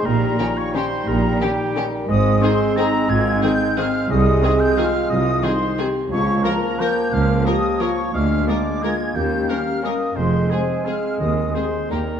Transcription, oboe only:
X:1
M:3/4
L:1/8
Q:1/4=176
K:Ab
V:1 name="Oboe"
B3 d c2 | B2 G3 z | e2 c2 b2 | a2 g2 f2 |
e3 g f2 | e2 c3 z | d2 B2 g2 | f2 e2 d2 |
f2 =d2 a2 | g2 f2 e2 | c2 A2 f2 | e2 c2 B2 |]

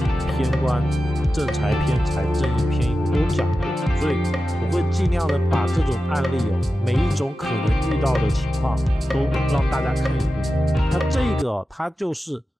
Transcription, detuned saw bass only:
X:1
M:4/4
L:1/8
Q:"Swing 16ths" 1/4=126
K:Cdor
V:1 name="Detuned saw bass" clef=bass
D,,3 D,,4- D,, | D,,3 D,, F,,3 z | F,,3 F,,4- F,, | F,,3 F,, G,,2 z2 |
C,,3 C,,4- C,, | C,,3 C,, E,,2 E,,2 |]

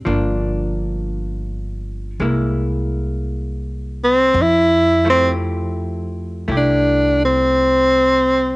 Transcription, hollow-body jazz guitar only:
X:1
M:4/4
L:1/8
Q:"Swing" 1/4=56
K:F
V:1 name="Hollow-body jazz guitar"
[F,B,D]4 [^G,B,E]4 | z [F,A,EG]3 [A,EG]4 |]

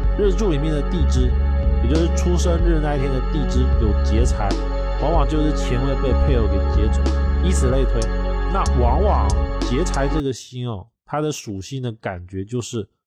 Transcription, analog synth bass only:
X:1
M:4/4
L:1/16
Q:"Swing 16ths" 1/4=94
K:F#m
V:1 name="Analog synth bass" clef=bass
F,,, F,,,4- F,,, C,,4 C,,6 | F,,,6 C,,4- C,, F,,,4- F,,,- | F,,, F,,,4- F,,, C,,4 C,,6 | F,,,6 C,,4- C,, F,,,4- F,,, |]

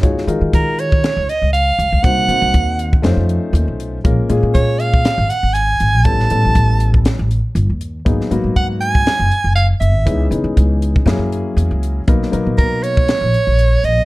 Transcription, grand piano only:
X:1
M:4/4
L:1/8
Q:"Swing 16ths" 1/4=120
K:Ebm
V:1 name="Grand piano"
[A,EFGd] [A,EFGB]4 z3 | [B,=CEG=c] [B,CEGc]3 [=A,DEFc]4 | [A,B,DFB] [A,B,DFA]4 z3 | [=G,=B,^C=E=A] [G,B,CEA]4 z3 |
[G,B,CEA] [G,B,CEG]4 z3 | [_F,CDEA] [F,CDEA]3 [G,B,D_FA]4 | [^F,^A,=B,^D^A] [F,A,B,DA]4 z3 |]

